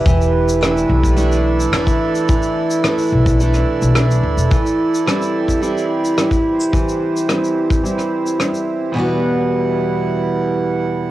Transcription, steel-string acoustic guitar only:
X:1
M:4/4
L:1/8
Q:1/4=108
K:Dmix
V:1 name="Steel-string acoustic guitar"
E,2 [A,DE]2 [A,DE]2 [A,DE]2 | E,2 [A,DE]2 [A,DE]2 [A,DE]2 | E,2 [G,CE]2 [G,CE]2 [G,CE]2 | E,2 [G,CE]2 [G,CE]2 [G,CE]2 |
[E,,B,,E,G,B,F]8 |]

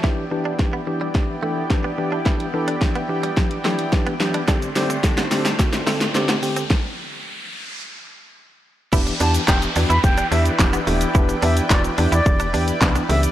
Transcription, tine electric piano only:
X:1
M:4/4
L:1/8
Q:1/4=108
K:Em
V:1 name="Tine electric piano"
[E,DG] [E,DG] [E,DG] [E,DG] [E,DG] [E,DA] [E,DG] [E,DG] | [E,DG] [E,DA] [E,DG] [E,DG] [E,DG] [E,DG] [E,DG] [E,DG] | [D,CG] [D,CG] [D,CG] [D,CG] [D,CF] [D,CA] [D,CG] [D,CG] | z8 |
[E,B,DG] [E,B,DG] [E,B,DG] [E,B,DF] [E,B,DG] [E,B,DG] [E,B,DG] [E,B,DG] | [E,B,DG] [E,B,DG] [E,B,DF] [E,B,DG] [E,B,DG] [E,B,DG] [E,B,DE] [E,B,DG] |]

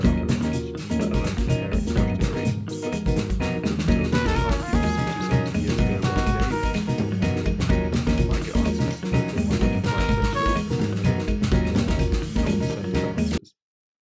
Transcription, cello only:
X:1
M:4/4
L:1/16
Q:"Swing 16ths" 1/4=126
K:Ebm
V:1 name="Cello" clef=bass
E,,2 E,, E,,2 z2 E,,2 z4 z E,, E,, | A,, G,,3 A,,2 z4 A,,2 F,,2 E,,2 | E,,2 E,, E,,2 z2 E,,2 z4 z E,, E,, | A,, G,,3 A,,2 z4 A,,2 G,,2 z G,, |
E,,2 E,, E,,2 z2 E,,2 z4 z E,, G,, | A,, G,,3 A,,2 z4 A,,2 G,,2 z G,, | E,,2 E,, E,,2 z2 E,,2 z4 z E,, E,, |]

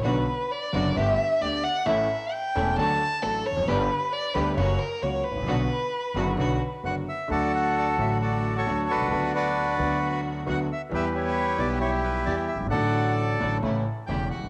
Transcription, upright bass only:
X:1
M:4/4
L:1/16
Q:1/4=133
K:Bm
V:1 name="Upright bass" clef=bass
B,,,3/2 z4 z/2 F,,,3/2 z/2 G,,,3/2 z2 z/2 D,,3/2 z2 z/2 | A,,,3/2 z4 z/2 E,,,3/2 z/2 D,,3/2 z2 z/2 A,,,3/2 z E,,,/2 ^E,,,/2 F,,,/2 | G,,,3/2 z4 z/2 D,,3/2 z/2 F,,,3/2 z2 z/2 C,,3/2 z ^G,,,/2 A,,,/2 ^A,,,/2 | B,,,3/2 z4 z/2 F,,,3/2 z/2 B,,,3/2 z2 z/2 F,,,3/2 z2 z/2 |
[K:D] D,,4- D,,3/2 z/2 A,,,4- A,,,3/2 z/2 D,,3/2 z B,,,/2 =C,,/2 ^C,,/2 | D,,4- D,,3/2 z/2 D,,4- D,,3/2 z/2 D,,3/2 z2 z/2 | E,,4- E,,3/2 z/2 B,,,4- B,,,3/2 z/2 E,,3/2 z F,,,/2 G,,,/2 ^G,,,/2 | A,,,4- A,,,3/2 z/2 A,,,3/2 z/2 A,,,3/2 z2 z/2 E,,,3/2 z F,,,/2 G,,,/2 z/2 |]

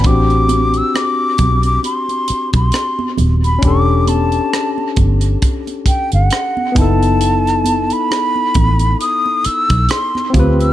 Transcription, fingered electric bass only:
X:1
M:4/4
L:1/16
Q:"Swing 16ths" 1/4=67
K:F#m
V:1 name="Fingered electric bass" clef=bass
A,,,4 z2 B,,,2 z3 B,,, z2 ^D,,,2 | E,,,4 z2 =G,,,2 z3 G,,, z2 F,,,2- | F,,,4 z2 A,,,2 z3 B,,, z2 D,,2 |]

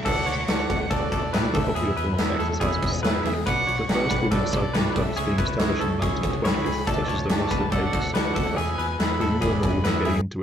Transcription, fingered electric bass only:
X:1
M:4/4
L:1/8
Q:1/4=141
K:Dlyd
V:1 name="Fingered electric bass" clef=bass
D,, D,, D,, D,, D,, D,, D,, D,, | E,, E,, E,, E,, E,, E,, E,, E,, | B,,, B,,, B,,, B,,, B,,, B,,, B,,, B,,, | C,, C,, C,, C,, C,, C,, C,, C,, |
D,, D,, D,, D,, D,, D,, D,, D,, | E,, E,, E,, E,, E,, E,, E,, E,, |]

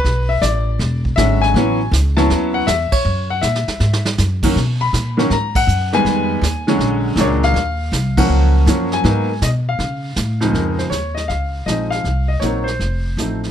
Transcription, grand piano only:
X:1
M:4/4
L:1/8
Q:"Swing" 1/4=160
K:F#
V:1 name="Grand piano"
B =e =d3 z e g- | g2 z =a2 f =e c- | c f =e3 z3 | z b2 z a f2 g- |
g4- g z c e- | e3 f4 g- | g2 d e4 z | [K:Db] B c d e f2 e f- |
f e d c4 z |]
V:2 name="Grand piano" clef=bass
z6 [=D,F,G,C]2 | [=E,F,B,C] z2 [F,B,C=E]3 z2 | z6 z [D,F,A,C] | z3 [D,F,A,C] z3 [D,=G,^G,B,]- |
[D,=G,^G,B,]2 z [=D,F,_A,C]3 [^A,,F,G,=D]2 | z3 [E,F,A,C]3 [E,F,A,C]2 | [F,A,B,D] z6 [C,,E,G,^B,D]- | [K:Db] [^C,,^E,^G,^B,^D]2 z4 [F,A,=C_E]2 |
z2 [G,B,CE] z3 [F,=A,CE]2 |]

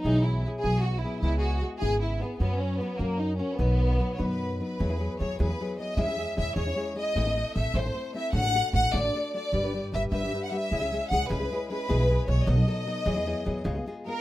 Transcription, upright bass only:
X:1
M:6/8
L:1/8
Q:3/8=102
K:B
V:1 name="Upright bass" clef=bass
B,,,3 B,,,3 | C,,3 G,,,3 | F,,3 F,,3 | B,,,3 F,,3 |
[K:E] E,,2 E,, E,, z2 | E,,2 E,, E,, z2 | A,,,2 A,,, A,,, z2 | A,,,2 A,,, A,,, z2 |
=G,,,2 G,,, G,,, z2 | C,,2 C,, C,, z2 | B,,,2 B,,, B,,, z2 | E,,2 E,, C,, z2 |]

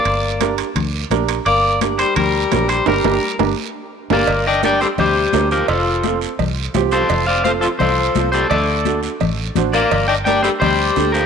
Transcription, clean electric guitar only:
X:1
M:4/4
L:1/8
Q:1/4=170
K:Gm
V:1 name="Clean electric guitar"
d3 z4 z | d2 z c B3 c | B3 z4 [Bd]- | [Bd] [eg] [dg] [Ac] [Gc]3 [GB] |
[FA]3 z4 [Ac]- | [Ac] [df] [cf] [FA] [Ac]3 [Ac] | [Ad]3 z4 [Bd]- | [Bd] [eg] [dg] [Ac] [Gc]3 [GB] |]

